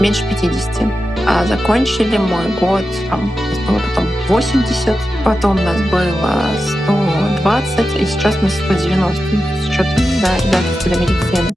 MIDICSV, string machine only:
0, 0, Header, 1, 2, 480
1, 0, Start_track
1, 0, Key_signature, 1, "minor"
1, 0, Tempo, 550459
1, 1020, Time_signature, 4, 2, 24, 8
1, 10025, End_track
2, 0, Start_track
2, 0, Title_t, "String machine"
2, 0, Program_c, 0, 50
2, 0, Note_on_c, 0, 69, 80
2, 0, Note_on_c, 0, 76, 70
2, 0, Note_on_c, 0, 81, 69
2, 0, Note_on_c, 0, 86, 89
2, 986, Note_off_c, 0, 76, 0
2, 986, Note_off_c, 0, 81, 0
2, 1020, Note_on_c, 0, 78, 75
2, 1021, Note_on_c, 0, 83, 73
2, 4825, Note_off_c, 0, 78, 0
2, 4826, Note_off_c, 0, 69, 0
2, 4826, Note_off_c, 0, 83, 0
2, 4826, Note_off_c, 0, 86, 0
2, 4860, Note_on_c, 0, 86, 89
2, 4861, Note_on_c, 0, 67, 70
2, 4861, Note_on_c, 0, 69, 79
2, 4861, Note_on_c, 0, 74, 74
2, 6761, Note_off_c, 0, 86, 0
2, 6781, Note_on_c, 0, 88, 86
2, 8665, Note_off_c, 0, 74, 0
2, 8666, Note_off_c, 0, 67, 0
2, 8666, Note_off_c, 0, 69, 0
2, 8681, Note_off_c, 0, 88, 0
2, 8699, Note_on_c, 0, 54, 82
2, 8700, Note_on_c, 0, 71, 74
2, 8700, Note_on_c, 0, 76, 91
2, 8701, Note_on_c, 0, 64, 74
2, 10025, Note_off_c, 0, 54, 0
2, 10025, Note_off_c, 0, 64, 0
2, 10025, Note_off_c, 0, 71, 0
2, 10025, Note_off_c, 0, 76, 0
2, 10025, End_track
0, 0, End_of_file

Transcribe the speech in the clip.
меньше 50. А закончили мы год, там, нас было потом 80, потом нас было 120, и сейчас нас 190, ну, с учетом, да, ребят из телемедицины.